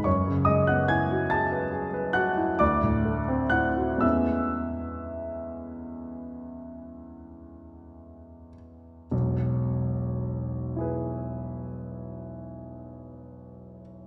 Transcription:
0.04 2.57 F#2 soft
0.04 0.45 C#5 soft
0.04 0.47 C#6 medium
0.28 0.61 C#3 soft
0.45 0.81 G#3 soft
0.45 0.66 D#5 soft
0.45 0.67 D#6 medium
0.67 1.02 B3 soft
0.67 0.88 F#5 soft
0.67 0.89 F#6 medium
0.88 1.23 E4 soft
0.88 1.28 G#5 medium
0.88 1.30 G#6 medium
1.11 1.44 F#4 soft
1.30 1.65 G#4 soft
1.30 2.12 A5 medium
1.30 2.15 A6 medium
1.52 1.86 B4 soft
1.72 2.07 G#4 soft
1.94 2.29 B4 soft
2.13 2.51 F#4 soft
2.13 2.56 F#5 medium
2.13 2.59 F#6 medium
2.37 2.60 E4 soft
2.59 3.98 D2 medium
2.59 3.48 D5 medium
2.59 3.52 D6 medium
2.83 3.20 A2 soft
3.05 3.43 A3 soft
3.28 3.67 C4 soft
3.50 3.92 E4 soft
3.50 3.98 F#5 medium
3.50 4.01 F#6 medium
3.77 4.02 F#4 soft
3.98 9.05 E2 soft
3.98 9.06 G#3 soft
3.98 9.06 B3 soft
3.98 9.07 C#4 soft
3.98 9.07 E4 soft
3.98 8.53 E6 medium
4.02 8.49 E5 medium
9.11 13.82 E1 soft
9.11 13.81 B1 soft
10.76 14.06 E4 soft
10.76 14.06 G#4 soft
10.81 14.06 B4 soft

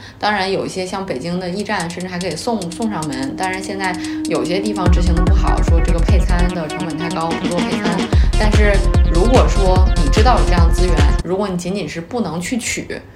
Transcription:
1.60 8.13 D#4 medium
1.60 closed hi-hat medium
1.80 closed hi-hat medium
1.90 closed hi-hat medium
2.00 closed hi-hat medium
2.21 closed hi-hat medium
2.31 closed hi-hat medium
2.41 closed hi-hat medium
2.62 closed hi-hat medium
2.72 closed hi-hat medium
2.82 closed hi-hat medium
3.02 closed hi-hat medium
3.13 closed hi-hat medium
3.23 closed hi-hat medium
3.43 closed hi-hat medium
3.53 closed hi-hat medium
3.64 closed hi-hat medium
3.84 closed hi-hat medium
3.94 closed hi-hat medium
4.04 closed hi-hat medium
4.25 closed hi-hat loud
4.35 closed hi-hat medium
4.45 closed hi-hat medium
4.66 closed hi-hat medium
4.76 closed hi-hat medium
4.86 4.94 F#4 medium
4.86 kick loud
4.86 closed hi-hat medium
4.96 5.03 F#1 medium
4.96 5.01 F#3 medium
5.06 5.13 C#2 medium
5.06 closed hi-hat medium
5.17 5.24 F#1 medium
5.17 5.24 F#4 medium
5.17 closed hi-hat medium
5.27 5.32 F#3 medium
5.27 kick loud
5.27 closed hi-hat medium
5.37 5.44 F#1 medium
5.47 5.54 F#1 loud
5.47 5.55 F#4 medium
5.47 closed hi-hat medium
5.57 5.64 F#1 medium
5.57 5.63 F#3 medium
5.57 closed hi-hat medium
5.68 kick loud
5.68 closed hi-hat medium
5.78 5.85 F#1 medium
5.78 5.85 F#4 medium
5.88 5.95 F#1 loud
5.88 5.93 F#3 medium
5.88 closed hi-hat medium
5.98 6.05 F#1 medium
5.98 closed hi-hat medium
6.08 6.16 F#4 medium
6.08 kick loud
6.08 closed hi-hat medium
6.19 6.26 F#1 medium
6.19 6.24 F#3 medium
6.29 6.36 F#1 loud
6.29 closed hi-hat medium
6.39 6.46 F#1 loud
6.39 6.47 F#4 medium
6.39 closed hi-hat medium
6.49 6.54 F#3 medium
6.49 closed hi-hat medium
6.70 6.77 F#4 medium
6.70 closed hi-hat medium
6.80 6.85 F#3 medium
6.80 closed hi-hat medium
6.90 closed hi-hat medium
7.00 7.08 F#4 medium
7.11 7.16 F#3 medium
7.11 closed hi-hat medium
7.21 closed hi-hat medium
7.31 7.38 F#4 medium
7.31 snare medium
7.31 closed hi-hat medium
7.41 7.46 F#3 medium
7.41 snare medium
7.51 closed hi-hat medium
7.58 7.69 A#3 medium
7.58 snare medium
7.58 closed hi-hat medium
7.72 7.94 G#3 medium
7.72 snare medium
7.72 closed hi-hat medium
7.85 snare loud
7.92 7.97 F#3 medium
7.92 closed hi-hat medium
7.99 8.05 F#4 medium
7.99 snare loud
7.99 closed hi-hat medium
8.13 8.18 F3 medium
8.13 11.22 F3 medium
8.13 11.22 F4 medium
8.13 kick loud
8.13 closed hi-hat medium
8.23 8.30 F1 medium
8.33 8.40 D#1 loud
8.33 8.41 F4 medium
8.33 open hi-hat loud
8.43 8.50 F1 medium
8.43 8.48 F3 medium
8.43 closed hi-hat medium
8.53 kick loud
8.53 clap loud
8.53 closed hi-hat medium
8.64 8.70 F1 medium
8.64 8.71 F4 medium
8.74 8.81 F1 loud
8.74 8.79 F3 medium
8.74 open hi-hat loud
8.84 8.91 F1 medium
8.84 closed hi-hat medium
8.94 9.02 F4 medium
8.94 kick loud
8.94 closed hi-hat medium
9.04 9.11 F1 medium
9.04 9.09 F3 medium
9.15 9.22 F1 loud
9.15 open hi-hat loud
9.25 9.32 F1 medium
9.25 9.32 F4 medium
9.25 closed hi-hat medium
9.35 9.40 F3 medium
9.35 kick loud
9.35 clap loud
9.35 closed hi-hat medium
9.45 9.52 F1 medium
9.55 9.62 F1 loud
9.55 9.63 F4 medium
9.55 open hi-hat loud
9.66 9.73 F1 medium
9.66 9.71 F3 medium
9.66 closed hi-hat medium
9.76 kick loud
9.76 closed hi-hat medium
9.86 9.93 F1 medium
9.86 9.94 F4 medium
9.96 10.03 D#1 loud
9.96 10.01 F3 medium
9.96 open hi-hat loud
10.06 10.13 F1 medium
10.06 closed hi-hat medium
10.17 10.24 F4 medium
10.17 kick loud
10.17 clap loud
10.17 closed hi-hat medium
10.27 10.34 F1 medium
10.27 10.32 F3 medium
10.37 10.44 F1 loud
10.37 clap soft
10.37 open hi-hat loud
10.47 10.54 F1 loud
10.47 10.55 F4 medium
10.47 closed hi-hat medium
10.57 10.62 F3 medium
10.57 kick loud
10.57 closed hi-hat medium
10.68 10.75 F1 medium
10.78 10.85 F1 loud
10.78 10.85 F4 medium
10.78 open hi-hat loud
10.88 10.95 F1 medium
10.88 10.93 F3 medium
10.88 closed hi-hat medium
10.98 kick loud
10.98 clap loud
10.98 closed hi-hat medium
11.08 11.15 F1 medium
11.08 11.16 F4 medium
11.19 11.22 F1 loud
11.19 11.22 F3 medium
11.19 open hi-hat loud

